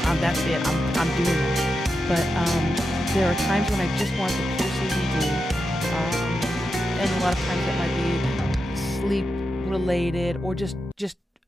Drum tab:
CC |------------|------------|------------|------------|
HH |x-x-x-x-x-x-|x-x-x-x-x-x-|x-x-x-x-x-x-|x-x-x-x-x---|
SD |------o-----|------o-----|------o-----|------o---oo|
T2 |------------|------------|------------|------------|
FT |------------|------------|------------|------------|
BD |o-----------|o-----------|o-----------|o-----------|

CC |x-----------|------------|
HH |------------|------------|
SD |------------|------------|
T2 |------o-----|------------|
FT |-------o----|------------|
BD |o-------o---|------------|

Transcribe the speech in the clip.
Um, that's it. I'm I'm doing that. But um, there are times when I just want the pure CBD, um, and a lot of times that might be sleep related or just just